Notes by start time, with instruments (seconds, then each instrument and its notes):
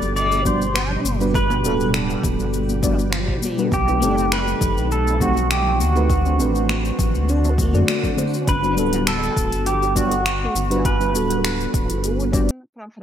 Already playing: ambient pad B2 G3, fm electric piano G3 B3 D4 F#4 A4, pedal steel guitar D5
0.01 analog synth bass G1, muted conga, shaker
0.16 pedal steel guitar D5, shaker
0.31 high conga, shaker
0.45 fm electric piano G3 B3 D4 F#4 D5, pedal steel guitar C5, kick, muted conga, high conga, low conga, shaker
0.62 shaker
0.76 finger snap, muted conga, shaker
0.90 low conga
1.05 analog synth bass G1, high conga, shaker
1.20 fm electric piano G3 B3 D4 F#4 B4, muted conga, shaker
1.34 pedal steel guitar B4, kick, shaker
1.49 fm electric piano G3 B3 D4 F#4 B4, muted conga, shaker
1.63 analog synth bass D1, fm electric piano G3 B3 D4 F#4 A4, shaker
1.80 shaker
1.94 finger snap, muted conga, shaker
2.10 shaker
2.23 analog synth bass D1, kick, muted conga, low conga, shaker
2.39 analog synth bass G1, shaker
2.54 shaker
2.69 muted conga, high conga, shaker
2.82 fm electric piano G3 B3 D4 F#4 D5, kick, high conga, low conga, shaker
2.99 muted conga, shaker
3.13 finger snap, shaker
3.28 kick, low conga
3.42 muted conga, high conga, shaker
3.57 fm electric piano G3 B3 D4 F#4 B4, shaker
3.71 analog synth bass B1, ambient pad D#3 A3 C4, pedal steel guitar G4, kick, muted conga, shaker
3.87 fm electric piano A3 C4 D#4 G4 B4, shaker
4.01 analog synth bass F#1, fm electric piano A3 C4 D#4 G4 A4, shaker
4.17 muted conga, shaker
4.32 pedal steel guitar B4, finger snap, shaker
4.47 muted conga, shaker
4.61 analog synth bass F#1, kick, low conga, shaker
4.77 analog synth bass B1, shaker
4.91 pedal steel guitar A4, muted conga, shaker
5.07 high conga, shaker
5.20 fm electric piano A3 C4 D#4 G4 C5, pedal steel guitar F#4, kick, muted conga, high conga, low conga, shaker
5.37 shaker
5.51 pedal steel guitar G4, finger snap, shaker
5.66 muted conga, low conga
5.80 analog synth bass D2, pedal steel guitar F#4, high conga, shaker
5.95 fm electric piano A3 C4 D#4 G4 B4, muted conga, shaker
6.09 ambient pad D3 F#4, kick, shaker
6.25 fm electric piano A3 C4 D4 F#4 C5, shaker
6.38 analog synth bass A1, fm electric piano A3 C4 D4 F#4 B4, muted conga, shaker
6.55 shaker
6.69 finger snap, muted conga, shaker
6.85 shaker
6.99 analog synth bass A1, kick, low conga, shaker
7.14 analog synth bass D2, muted conga, shaker
7.29 shaker
7.44 muted conga, high conga, shaker
7.58 kick, high conga, low conga, shaker
7.73 analog synth bass F#2, fm electric piano A3 C4 D4 F#4 D5, shaker
7.88 finger snap, muted conga, shaker
8.02 fm electric piano A3 C4 D4 F#4 D5, kick, low conga, shaker
8.16 fm electric piano A3 C4 D4 F#4 C5, muted conga, high conga, shaker
8.34 shaker
8.47 analog synth bass G1, ambient pad B3, pedal steel guitar B4, kick, closed hi-hat, shaker
8.62 fm electric piano G3 B3 D4 F#4 B4, shaker
8.76 analog synth bass D1, fm electric piano G3 B3 D4 F#4 A4, shaker
8.93 closed hi-hat, shaker
9.07 pedal steel guitar A4, finger snap, closed hi-hat, shaker
9.23 shaker
9.37 analog synth bass D1, kick, closed hi-hat, shaker
9.52 analog synth bass G1, closed hi-hat, shaker
9.66 pedal steel guitar G4, closed hi-hat, shaker
9.83 shaker
9.95 fm electric piano G3 B3 D4 F#4 D5, pedal steel guitar F#4, kick, closed hi-hat, shaker
10.12 closed hi-hat, shaker
10.26 finger snap, closed hi-hat, shaker
10.55 analog synth bass G1, shaker
10.70 fm electric piano G3 B3 D4 F#4 B4, closed hi-hat, shaker
10.85 pedal steel guitar B4, kick, closed hi-hat, shaker
11.00 fm electric piano G3 B3 D4 F#4 B4, shaker
11.13 analog synth bass D1, fm electric piano G3 B3 D4 F#4 A4, shaker
11.30 closed hi-hat, shaker
11.45 finger snap, closed hi-hat, shaker
11.61 shaker
11.74 analog synth bass D1, kick, closed hi-hat, shaker
11.90 analog synth bass G1, closed hi-hat, shaker
12.04 closed hi-hat, shaker
12.20 shaker
12.33 fm electric piano G3 B3 D4 F#4 D5, kick, closed hi-hat, shaker